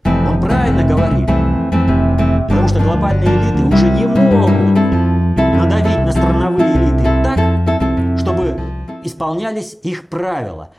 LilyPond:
<<
  \new Staff \with { instrumentName = "Nylon-string guitar" } { \time 4/4 \key f \major \tempo 4 = 99 << { <e a c'>8 r16 <e a c'>8. <e a c'>16 r16 <e a c'>8. <e a c'>8. <e a c'>16 r16 | <f bes d'>16 r16 <f bes d'>8 r16 <f bes d'>8. <g bes e'>8. <g bes e'>8 <g bes e'>8 <c' e' a'>16~ | <c' e' a'>8 r16 <c' e' a'>8. <c' e' a'>16 r16 <c' e' a'>8 r16 <c' e' a'>8. <c' e' a'>8 | <c' e' a'>16 r16 <c' e' a'>16 <c' e' a'>8. <c' e' a'>8. r16 <c' e' a'>8 r16 <c' e' a'>8. | } \\ { f,4 c4 f,4 c4 | g,4 d4 c4 g,4 | f4 c4 f4 c4 | f4 c4 f4 c4 | } >> }
  \new Staff \with { instrumentName = "Fingered electric bass" } { \clef bass \time 4/4 \key f \major f,,8. c,16 f,,8. c,16 c,8 r16 f,16 f,,4 | g,,8. d,16 g,,8. d,16 c,8 r16 c16 g,4 | f,8. c,16 f,8. c,16 c,8 r16 f16 c,4 | f,8. c,16 f,8. c,16 c,8 r16 f16 c,16 c,16 d,16 e,16 | }
>>